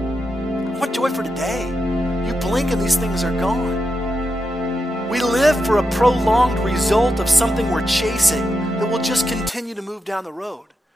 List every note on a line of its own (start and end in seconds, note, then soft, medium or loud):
0.00 0.78 A1 medium
0.00 9.49 F3 medium
0.00 0.83 G3 medium
0.00 9.49 C4 medium
0.00 9.49 F4 medium
0.00 9.49 A4 medium
0.00 9.49 E5 medium
0.83 4.78 F1 medium
0.83 4.83 F3 medium
4.83 8.78 A1 medium
4.83 8.84 G3 medium
8.83 9.49 F1 medium
8.83 9.49 F3 medium